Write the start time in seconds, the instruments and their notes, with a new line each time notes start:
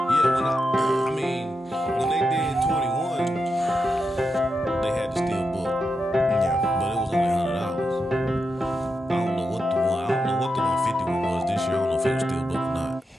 Already playing: kora F3 C4 F4 G4 C5 F5
0.06 flute E6
0.24 kora C3 C4
0.40 kora E4, flute D6
0.57 flute C6
0.73 kora C4 G4
0.89 kora G4
1.22 kora F3
1.71 kora C4, flute F5
1.88 kora G4
2.03 flute G5
2.20 kora C3 C5
2.37 kora C4
2.52 flute G5
2.69 kora C4 E4
3.01 flute F5
3.19 kora F3
3.36 kora F5
3.50 flute F5
3.68 kora C4
3.84 kora G4
4.00 flute D5
4.17 kora C3 C5, flute C5
4.33 kora C4, flute E5
4.49 flute D5
4.65 kora C4 E4, flute C5
5.16 kora F3
5.32 kora E5
5.64 kora C4, flute C5
5.81 kora G4
5.98 flute D5
6.12 kora C3 C5, flute E5
6.30 kora C4
6.46 flute G5
6.63 kora C4 E4
6.95 flute G5
7.12 kora F3, flute F5
7.45 flute D5
7.61 kora C4, flute C5
7.78 kora G4
8.11 kora C3 C5
8.27 kora C4
8.61 kora C4 E4
9.10 kora F3
9.26 kora E5
9.59 kora C4, flute E5
9.76 kora G4
9.93 flute F5
10.09 kora C3 C5, flute G5
10.25 kora C4
10.45 flute B5
10.58 kora C4 E4
10.93 flute B5
11.07 kora F3, flute A5
11.23 kora E5
11.42 flute F5
11.56 kora C4, flute E5
11.72 kora G4
12.04 kora C3 C5
12.21 kora C4
12.54 kora C4 E4